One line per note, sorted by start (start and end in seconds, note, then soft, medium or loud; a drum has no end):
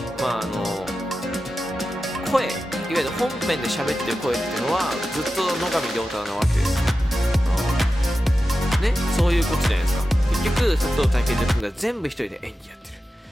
0.00 0.16 A#1 medium
0.00 0.16 F3 loud
0.00 0.16 A#3 medium
0.00 0.16 C#4 medium
0.00 0.86 C#4 medium
0.00 0.86 F4 medium
0.00 0.16 A#4 medium
0.00 2.69 A#4 medium
0.00 0.16 C#5 loud
0.00 0.18 C#5 loud
0.00 riser medium
0.07 closed hi-hat soft
0.18 0.51 A#1 medium
0.18 0.29 A#2 medium
0.18 0.29 F3 medium
0.18 0.51 F3 loud
0.18 0.29 A#3 medium
0.18 0.51 A#3 medium
0.18 0.51 C#4 medium
0.18 0.29 C#4 medium
0.18 0.29 G#4 medium
0.18 0.51 A#4 medium
0.18 0.66 C#5 loud
0.18 0.51 D#5 loud
0.18 open hi-hat loud
0.30 closed hi-hat soft
0.30 high woodblock medium
0.42 snare medium
0.42 closed hi-hat medium
0.53 0.86 A#1 loud
0.53 0.70 A#2 medium
0.53 0.70 F3 medium
0.53 0.73 F3 medium
0.53 0.70 A#3 medium
0.53 0.73 A#3 medium
0.53 0.73 C#4 medium
0.53 0.70 C#4 medium
0.53 0.73 A#4 medium
0.53 0.70 A#4 medium
0.53 0.73 C5 medium
0.53 closed hi-hat soft
0.65 0.89 F5 loud
0.65 open hi-hat loud
0.77 closed hi-hat soft
0.87 1.20 F#1 medium
0.87 0.98 F#3 medium
0.87 1.20 F#3 medium
0.87 2.71 F#3 medium
0.87 0.98 A#3 medium
0.87 1.20 A#3 medium
0.87 1.20 C#4 medium
0.87 2.71 C#4 medium
0.87 0.99 C#4 medium
0.87 2.71 F#4 medium
0.87 1.20 A#4 medium
0.87 0.99 A#4 medium
0.87 1.20 C#5 medium
0.87 1.24 C#5 loud
0.87 snare medium
0.87 closed hi-hat medium
1.00 closed hi-hat soft
1.11 open hi-hat loud
1.11 high woodblock medium
1.22 1.55 F#1 loud
1.22 1.39 F#3 medium
1.22 1.35 F#3 loud
1.22 1.35 A#3 medium
1.22 1.39 A#3 medium
1.22 1.35 C#4 medium
1.22 1.39 C#4 medium
1.22 1.35 A#4 medium
1.22 1.40 A#4 medium
1.22 1.55 C5 loud
1.22 1.35 C#5 loud
1.22 closed hi-hat soft
1.34 snare medium
1.34 closed hi-hat medium
1.45 1.77 F#3 medium
1.45 1.77 A#3 medium
1.45 1.78 C#4 medium
1.45 1.78 A#4 medium
1.45 closed hi-hat soft
1.57 2.01 F#1 loud
1.57 2.01 F#3 loud
1.57 2.01 A#3 medium
1.57 2.01 C#4 medium
1.57 2.01 A#4 medium
1.57 2.00 C#5 loud
1.57 2.01 C#5 loud
1.57 open hi-hat loud
1.69 closed hi-hat soft
1.80 1.90 F#3 medium
1.80 1.91 A#3 medium
1.80 1.91 C#4 medium
1.80 1.91 A#4 medium
1.80 snare medium
1.80 closed hi-hat medium
1.92 closed hi-hat soft
2.03 2.36 F#1 loud
2.03 2.14 F#3 medium
2.03 2.35 F#3 loud
2.03 2.14 A#3 medium
2.03 2.35 A#3 medium
2.03 2.35 C#4 medium
2.03 2.14 C#4 medium
2.03 2.14 G#4 medium
2.03 2.35 A#4 medium
2.03 2.46 C#5 loud
2.03 2.35 D#5 loud
2.03 open hi-hat loud
2.15 closed hi-hat soft
2.15 high woodblock medium
2.27 snare medium
2.27 closed hi-hat medium
2.37 2.70 F#1 loud
2.37 2.54 F#3 medium
2.37 2.58 F#3 medium
2.37 2.58 A#3 medium
2.37 2.55 A#3 medium
2.37 2.58 C#4 medium
2.37 2.55 C#4 medium
2.37 2.58 A#4 medium
2.37 2.55 A#4 medium
2.37 2.58 C#5 medium
2.37 closed hi-hat soft
2.50 2.60 F5 loud
2.50 open hi-hat loud
2.61 closed hi-hat soft
2.72 3.05 F1 loud
2.72 2.83 F3 medium
2.72 3.05 F3 medium
2.72 4.55 F3 medium
2.72 3.04 G#3 medium
2.72 2.83 G#3 medium
2.72 3.05 C4 medium
2.72 2.83 C4 medium
2.72 5.93 F4 medium
2.72 3.05 G#4 medium
2.72 4.55 G#4 medium
2.72 2.83 G#4 medium
2.72 3.05 C5 medium
2.72 4.55 C5 medium
2.72 3.05 C5 loud
2.72 snare medium
2.72 closed hi-hat medium
2.84 closed hi-hat soft
2.96 snare medium
2.96 open hi-hat loud
2.96 high woodblock medium
3.07 3.40 F1 loud
3.07 3.24 F3 medium
3.07 3.20 F3 medium
3.07 3.24 G#3 medium
3.07 3.20 G#3 medium
3.07 3.20 C4 medium
3.07 3.24 C4 medium
3.07 3.20 G#4 medium
3.07 3.24 G#4 medium
3.07 3.43 A#4 medium
3.07 3.20 C5 loud
3.07 closed hi-hat soft
3.19 snare medium
3.19 closed hi-hat medium
3.30 3.62 F3 medium
3.30 3.62 G#3 medium
3.30 3.62 C4 medium
3.30 3.62 G#4 medium
3.30 closed hi-hat soft
3.42 3.63 F1 loud
3.42 3.63 F3 medium
3.42 3.63 G#3 medium
3.42 3.63 C4 medium
3.42 3.63 G#4 medium
3.42 3.63 C5 loud
3.42 3.87 C5 loud
3.42 snare medium
3.42 open hi-hat loud
3.54 closed hi-hat soft
3.64 3.97 F1 loud
3.64 3.75 F3 medium
3.64 3.97 F3 medium
3.64 3.75 G#3 medium
3.64 3.97 G#3 medium
3.64 3.97 C4 medium
3.64 3.76 C4 medium
3.64 3.97 G#4 medium
3.64 3.76 G#4 medium
3.64 3.97 C5 medium
3.64 snare medium
3.64 closed hi-hat medium
3.77 closed hi-hat soft
3.88 4.36 C5 loud
3.88 snare medium
3.88 open hi-hat loud
3.99 4.32 F1 loud
3.99 4.16 F3 medium
3.99 4.12 F3 medium
3.99 4.16 G#3 medium
3.99 4.12 G#3 medium
3.99 4.12 C4 medium
3.99 4.16 C4 medium
3.99 4.12 G#4 medium
3.99 4.17 G#4 medium
3.99 4.12 C5 loud
3.99 closed hi-hat soft
3.99 high woodblock medium
4.11 snare medium
4.11 closed hi-hat medium
4.22 4.54 F3 medium
4.22 4.54 G#3 medium
4.22 4.55 C4 medium
4.22 4.55 G#4 loud
4.22 closed hi-hat soft
4.34 4.55 F3 medium
4.34 4.55 G#3 medium
4.34 4.55 C4 medium
4.34 4.55 G#4 medium
4.34 4.55 C5 loud
4.34 4.56 D#5 loud
4.34 snare medium
4.34 open hi-hat loud
4.46 closed hi-hat soft
4.57 4.90 C#2 loud
4.57 5.94 C#3 medium
4.57 4.67 F3 medium
4.57 4.89 F3 medium
4.57 4.89 G#3 medium
4.57 4.68 G#3 medium
4.57 4.89 C4 medium
4.57 4.68 C4 medium
4.57 4.89 G#4 medium
4.57 5.94 G#4 medium
4.57 4.68 G#4 medium
4.57 4.89 C5 medium
4.57 4.93 C#5 loud
4.57 snare medium
4.57 closed hi-hat medium
4.69 snare medium
4.69 closed hi-hat soft
4.80 snare medium
4.80 open hi-hat loud
4.80 high woodblock medium
4.91 5.01 C#2 loud
4.91 5.01 F3 medium
4.91 5.02 F3 loud
4.91 5.02 G#3 medium
4.91 5.02 C4 medium
4.91 5.02 G#4 medium
4.91 5.02 C5 loud
4.91 5.24 C5 medium
4.91 snare medium
4.91 closed hi-hat soft
5.03 5.36 C#2 loud
5.03 5.14 F3 medium
5.03 5.35 F3 medium
5.03 5.35 G#3 medium
5.03 5.14 G#3 medium
5.03 5.35 C4 medium
5.03 5.14 C4 medium
5.03 5.35 G#4 medium
5.03 5.14 G#4 medium
5.03 5.35 C5 loud
5.03 snare loud
5.03 closed hi-hat medium
5.15 snare medium
5.15 closed hi-hat soft
5.26 5.71 C#5 loud
5.26 snare loud
5.26 open hi-hat loud
5.37 5.47 C#2 loud
5.37 5.47 F3 medium
5.37 5.48 F3 loud
5.37 5.48 G#3 medium
5.37 5.48 C4 medium
5.37 5.48 G#4 medium
5.37 5.48 G#4 loud
5.37 5.48 C5 loud
5.37 snare medium
5.37 closed hi-hat soft
5.49 5.70 C#2 loud
5.49 5.60 F3 medium
5.49 5.71 F3 medium
5.49 5.71 G#3 medium
5.49 5.60 G#3 medium
5.49 5.71 C4 medium
5.49 5.60 C4 medium
5.49 5.71 G#4 medium
5.49 5.60 G#4 medium
5.49 5.71 C5 loud
5.49 snare loud
5.49 closed hi-hat medium
5.55 snare medium
5.61 snare medium
5.61 closed hi-hat soft
5.67 snare medium
5.72 5.93 C#2 loud
5.72 5.83 F3 medium
5.72 5.94 F3 medium
5.72 5.83 G#3 medium
5.72 5.94 G#3 medium
5.72 5.94 C4 medium
5.72 5.83 C4 medium
5.72 5.94 G#4 medium
5.72 5.83 G#4 medium
5.72 5.94 C5 loud
5.72 5.94 C#5 loud
5.72 snare loud
5.72 open hi-hat loud
5.78 snare medium
5.84 snare medium
5.84 high woodblock medium
5.90 snare medium
5.96 snare medium
6.11 snare medium
6.27 snare loud
6.42 6.74 A#1 loud
6.42 6.74 F3 medium
6.42 6.74 A#3 medium
6.42 6.74 C#4 medium
6.42 8.25 C#4 medium
6.42 8.25 F4 medium
6.42 6.74 A#4 medium
6.42 10.07 A#4 medium
6.42 6.74 C#5 medium
6.42 kick loud
6.42 closed hi-hat loud
6.42 crash loud
6.42 sub drop medium
6.42 cabasa soft
6.53 closed hi-hat soft
6.65 open hi-hat loud
6.65 cabasa medium
6.65 high woodblock medium
6.76 7.09 A#1 loud
6.76 6.89 F3 loud
6.76 6.89 A#3 medium
6.76 6.89 C#4 medium
6.76 6.89 A#4 medium
6.76 6.89 C#5 loud
6.76 clap soft
6.76 closed hi-hat soft
6.76 cabasa soft
6.88 kick loud
6.88 clap loud
6.88 closed hi-hat loud
6.88 cabasa soft
7.00 closed hi-hat soft
7.11 7.55 A#1 loud
7.11 7.54 F3 loud
7.11 7.54 A#3 medium
7.11 7.54 C#4 medium
7.11 7.54 A#4 medium
7.11 7.54 C#5 loud
7.11 open hi-hat loud
7.11 cabasa medium
7.23 closed hi-hat soft
7.23 cabasa soft
7.34 kick loud
7.34 closed hi-hat loud
7.34 cabasa soft
7.46 closed hi-hat soft
7.57 7.90 A#1 loud
7.57 7.89 F3 loud
7.57 7.89 A#3 medium
7.57 7.89 C#4 medium
7.57 7.89 A#4 medium
7.57 7.89 D#5 loud
7.57 open hi-hat loud
7.57 cabasa medium
7.69 closed hi-hat soft
7.69 cabasa soft
7.69 high woodblock medium
7.80 kick loud
7.80 clap loud
7.80 closed hi-hat loud
7.80 cabasa soft
7.92 8.24 A#1 loud
7.92 8.12 F3 medium
7.92 8.12 A#3 medium
7.92 8.12 C#4 medium
7.92 8.12 A#4 medium
7.92 8.12 C5 medium
7.92 closed hi-hat soft
8.03 open hi-hat loud
8.03 cabasa medium
8.15 closed hi-hat soft
8.15 cabasa soft
8.26 8.59 F#1 medium
8.26 8.58 F#3 medium
8.26 10.09 F#3 medium
8.26 8.58 A#3 medium
8.26 8.58 C#4 medium
8.26 10.09 F#4 medium
8.26 8.58 A#4 medium
8.26 8.58 C#5 medium
8.26 10.09 C#5 medium
8.26 kick loud
8.26 closed hi-hat loud
8.26 cabasa soft
8.38 closed hi-hat soft
8.50 open hi-hat loud
8.50 cabasa medium
8.50 high woodblock medium
8.61 8.93 F#1 loud
8.61 8.74 F#3 loud
8.61 8.74 A#3 medium
8.61 8.74 C#4 medium
8.61 8.74 A#4 medium
8.61 8.74 C#5 loud
8.61 closed hi-hat soft
8.61 cabasa soft
8.73 kick loud
8.73 clap loud
8.73 closed hi-hat medium
8.73 cabasa soft
8.84 clap soft
8.84 closed hi-hat soft
8.96 9.40 F#1 loud
8.96 9.39 F#3 loud
8.96 9.39 A#3 medium
8.96 9.39 C#4 medium
8.96 9.39 A#4 medium
8.96 9.39 C#5 loud
8.96 open hi-hat loud
8.96 cabasa medium
9.07 closed hi-hat soft
9.07 cabasa soft
9.19 kick loud
9.19 closed hi-hat medium
9.19 cabasa soft
9.30 closed hi-hat soft
9.42 9.74 F#1 loud
9.42 9.74 F#3 loud
9.42 9.74 A#3 medium
9.42 9.74 C#4 medium
9.42 9.74 A#4 medium
9.42 9.74 D#5 loud
9.42 open hi-hat loud
9.42 cabasa medium
9.53 cabasa soft
9.53 high woodblock medium
9.65 kick loud
9.65 clap loud
9.65 closed hi-hat medium
9.65 cabasa soft
9.76 10.09 F#1 loud
9.76 9.97 F#3 medium
9.76 9.97 A#3 medium
9.76 9.97 C#4 medium
9.76 9.97 A#4 medium
9.76 9.97 C#5 medium
9.76 closed hi-hat soft
9.88 open hi-hat loud
9.88 cabasa medium
10.00 closed hi-hat soft
10.00 cabasa soft
10.11 10.43 F1 loud
10.11 11.60 F3 medium
10.11 10.43 F3 medium
10.11 10.43 G#3 medium
10.11 10.43 C4 medium
10.11 11.60 F4 medium
10.11 10.43 G#4 medium
10.11 11.60 G#4 medium
10.11 11.60 C5 medium
10.11 10.43 C5 medium
10.11 kick loud
10.11 closed hi-hat medium
10.11 cabasa soft
10.23 closed hi-hat soft
10.34 open hi-hat loud
10.34 cabasa medium
10.34 high woodblock medium
10.46 10.78 F1 loud
10.46 10.58 F3 loud
10.46 10.58 G#3 medium
10.46 10.58 C4 medium
10.46 10.58 G#4 medium
10.46 10.58 C5 loud
10.46 clap soft
10.46 closed hi-hat soft
10.46 cabasa soft
10.57 kick loud
10.57 clap loud
10.57 closed hi-hat medium
10.57 cabasa soft
10.69 closed hi-hat soft
10.80 11.24 F1 loud
10.80 11.24 F3 loud
10.80 11.24 G#3 medium
10.80 11.24 C4 medium
10.80 11.24 G#4 medium
10.80 11.24 C5 loud
10.80 open hi-hat loud
10.80 cabasa medium
10.92 closed hi-hat soft
10.92 cabasa soft
11.03 kick loud
11.03 closed hi-hat medium
11.03 cabasa soft
11.15 closed hi-hat soft
11.26 11.59 F1 medium
11.26 11.58 F3 loud
11.26 11.58 G#3 medium
11.26 11.58 C4 medium
11.26 11.58 G#4 medium
11.26 11.58 D#5 loud
11.26 open hi-hat loud
11.26 cabasa medium
11.38 closed hi-hat soft
11.38 cabasa soft
11.38 high woodblock medium
11.49 kick loud
11.49 clap loud
11.49 closed hi-hat medium
11.49 cabasa soft